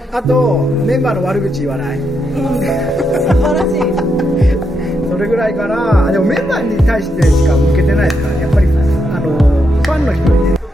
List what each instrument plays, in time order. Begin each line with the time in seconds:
0.24 tine electric piano C#3 C#4 E4, analog synth pad E3 B3 C#4 G#4 B4
0.29 tine electric piano G#4 B4
1.14 finger snap
2.45 tine electric piano C#5 G#5
2.68 tine electric piano B4 E5
2.88 tine electric piano G#4 C#5, finger snap
3.11 tine electric piano F#4 B4
3.28 tine electric piano F#3 C#4 E4, analog synth pad F#4, kick
3.33 tine electric piano G#4 B4
4.41 kick
4.62 finger snap
5.05 analog synth pad E4
5.91 tine electric piano F#3 C#4 E4 G#4 C#5, kick
6.37 finger snap
6.79 kick
7.20 808-style bass C#2, analog synth pad B2 E3 G#3 B3 E4, tine electric piano C#3 C#4 E4, kick, crash
7.25 tine electric piano G#4 A4
7.33 tine electric piano B4
8.10 finger snap
8.53 808-style bass C#2, kick
9.40 808-style bass C#2, kick
9.85 finger snap
10.25 808-style bass F#1, tine electric piano F#3 C#4 E4, analog synth pad F#3, kick
10.29 tine electric piano G#4 B4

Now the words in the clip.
あとメンバーの悪口言わない？うん。素晴らしい。それぐらいかなあでもメンバーに対してしか向けてないですからね。やっぱりあのファンの人にね